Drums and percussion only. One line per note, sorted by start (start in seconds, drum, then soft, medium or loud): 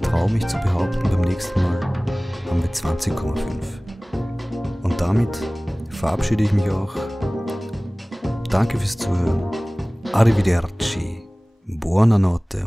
0.03 kick loud
0.03 closed hi-hat medium
0.16 cross-stick medium
0.28 closed hi-hat medium
0.41 closed hi-hat medium
0.41 high conga medium
0.53 kick medium
0.53 closed hi-hat medium
0.67 cross-stick medium
0.79 closed hi-hat medium
0.79 low conga medium
0.92 closed hi-hat medium
0.92 high conga medium
1.05 kick loud
1.05 cross-stick medium
1.05 closed hi-hat medium
1.30 closed hi-hat medium
1.43 cross-stick medium
1.43 closed hi-hat medium
1.43 high conga medium
1.56 kick medium
1.56 snare medium
1.81 mid tom loud
1.81 low conga medium
1.94 floor tom loud
2.07 kick loud
2.07 crash medium
2.33 cross-stick medium
2.33 closed hi-hat medium
2.47 closed hi-hat medium
2.59 kick medium
2.59 closed hi-hat medium
2.83 cross-stick medium
2.83 closed hi-hat medium
2.83 low conga medium
2.98 closed hi-hat medium
3.09 kick medium
3.09 closed hi-hat medium
3.09 high conga medium
3.22 high conga medium
3.35 cross-stick medium
3.35 closed hi-hat medium
3.35 high conga medium
3.50 closed hi-hat medium
3.62 kick medium
3.62 closed hi-hat medium
3.74 high conga medium
3.87 closed hi-hat medium
3.87 low conga medium
3.99 cross-stick medium
3.99 closed hi-hat medium
3.99 high conga medium
4.13 kick loud
4.13 closed hi-hat medium
4.39 cross-stick medium
4.39 closed hi-hat medium
4.52 closed hi-hat medium
4.64 kick medium
4.64 closed hi-hat medium
4.89 cross-stick medium
4.89 closed hi-hat medium
4.89 low conga medium
5.04 closed hi-hat medium
5.15 kick loud
5.15 closed hi-hat medium
5.15 high conga medium
5.28 high conga medium
5.40 cross-stick medium
5.40 closed hi-hat medium
5.40 high conga medium
5.55 closed hi-hat medium
5.68 kick medium
5.68 closed hi-hat medium
5.80 high conga medium
5.92 closed hi-hat medium
5.92 low conga medium
6.05 cross-stick medium
6.05 closed hi-hat medium
6.05 high conga medium
6.19 kick loud
6.19 closed hi-hat medium
6.45 cross-stick medium
6.45 closed hi-hat medium
6.58 closed hi-hat medium
6.70 kick medium
6.70 closed hi-hat medium
6.95 cross-stick medium
6.95 closed hi-hat medium
6.95 low conga medium
7.09 closed hi-hat medium
7.20 kick loud
7.20 closed hi-hat medium
7.20 high conga medium
7.34 high conga medium
7.47 cross-stick medium
7.47 closed hi-hat medium
7.47 high conga medium
7.61 closed hi-hat medium
7.73 kick medium
7.73 closed hi-hat medium
7.86 high conga medium
7.98 closed hi-hat medium
8.11 cross-stick medium
8.11 closed hi-hat medium
8.11 high conga medium
8.24 kick loud
8.24 closed hi-hat medium
8.24 low conga medium
8.49 cross-stick medium
8.49 closed hi-hat medium
8.49 low conga medium
8.63 closed hi-hat medium
8.75 kick medium
8.75 closed hi-hat medium
9.01 cross-stick medium
9.01 closed hi-hat medium
9.01 low conga medium
9.14 closed hi-hat medium
9.26 kick loud
9.26 closed hi-hat medium
9.26 high conga medium
9.39 high conga medium
9.52 cross-stick medium
9.52 closed hi-hat medium
9.52 high conga medium
9.66 closed hi-hat medium
9.79 kick medium
9.79 closed hi-hat medium
10.03 snare medium
10.03 low conga medium
10.17 floor tom medium
10.17 high conga medium
10.29 kick loud
10.29 snare medium
10.29 high conga medium
10.80 kick loud
10.80 crash medium
10.80 high conga medium